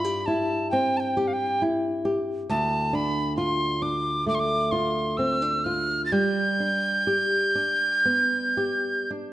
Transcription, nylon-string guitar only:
0.00 2.49 G2 medium
0.00 0.26 E4 medium
0.04 1.16 G4 medium
0.28 1.61 E4 medium
0.73 2.59 C4 medium
1.17 2.04 G4 medium
1.62 2.59 E4 soft
2.05 2.58 G4 medium
2.50 6.12 D2 medium
2.93 3.81 D4 medium
3.38 4.71 F4 medium
3.82 5.18 D4 soft
4.26 6.21 A3 soft
4.72 5.65 F4 medium
5.19 5.42 C4 soft
5.42 6.22 D4 soft
5.66 6.22 F4 soft
6.12 9.32 G3 medium
6.60 7.55 D4 soft
7.07 8.57 G4 soft
7.55 9.10 D4 soft
8.05 9.32 B3 soft
8.57 9.32 G4 medium
9.11 9.32 D4 soft

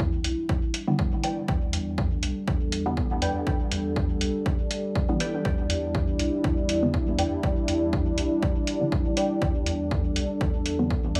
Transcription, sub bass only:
0.00 0.20 E2 medium
0.24 0.34 B1 medium
1.48 1.67 E2 loud
1.73 2.18 E2 medium
2.23 2.33 B1 medium
2.48 3.17 E2 medium
3.22 3.32 E2 medium
3.72 4.16 E2 medium
4.21 4.31 B1 medium
5.45 5.64 E2 loud
5.70 6.15 E2 loud
6.19 6.29 B1 medium
6.44 7.14 E2 medium
7.19 7.28 E2 medium
7.68 8.13 E2 loud
8.18 8.28 B1 medium
9.42 9.60 E2 loud
9.67 10.11 E2 loud
10.16 10.26 B1 medium
10.41 11.10 E2 medium
11.15 11.19 E2 medium

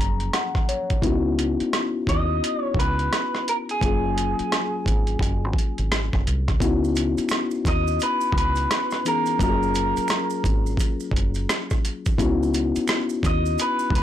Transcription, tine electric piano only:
0.00 1.00 F3 medium
0.00 0.98 F#3 medium
0.00 1.02 A#3 medium
0.00 0.99 C#4 medium
0.00 1.00 G#4 medium
0.00 0.31 A#5 medium
0.34 0.66 F#5 medium
0.69 1.01 C#5 medium
1.02 3.78 B3 medium
1.02 3.78 C#4 medium
1.02 3.79 D#4 medium
1.02 3.77 E4 medium
1.02 3.79 F#4 medium
3.81 6.56 F#3 medium
3.81 6.57 A#3 medium
3.81 6.57 C#4 soft
3.81 6.58 F4 medium
3.81 6.58 G#4 medium
6.60 9.01 B3 medium
6.60 9.01 C#4 medium
6.60 9.02 D#4 medium
6.60 9.01 E4 medium
6.60 9.02 F#4 medium
9.05 9.40 E3 soft
9.05 9.40 B3 soft
9.05 9.40 C#4 soft
9.05 9.40 D#4 soft
9.05 9.41 G#4 soft
9.39 12.14 F#3 medium
9.39 12.15 A#3 medium
9.39 12.15 C#4 medium
9.39 12.16 F4 medium
9.39 9.49 F#4 medium
9.49 12.19 G#4 medium
12.18 14.02 B3 medium
12.18 14.02 C#4 medium
12.18 14.02 D#4 medium
12.18 14.02 E4 medium
12.18 14.02 F#4 medium

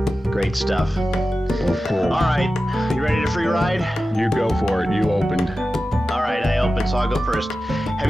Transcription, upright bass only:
0.00 0.19 C2 medium
0.25 0.74 C2 medium
0.78 1.61 F#1 medium
1.66 1.99 D2 medium
2.02 2.19 C2 medium
2.20 3.03 B1 medium
3.08 3.57 F#2 loud
3.61 4.44 A1 medium
4.50 4.83 D2 medium
4.85 5.02 A1 medium
5.02 5.85 G1 loud
5.91 6.41 D2 medium
6.44 7.27 G1 loud
7.32 7.65 D2 loud
7.68 7.85 A1 medium
7.86 8.09 G1 medium

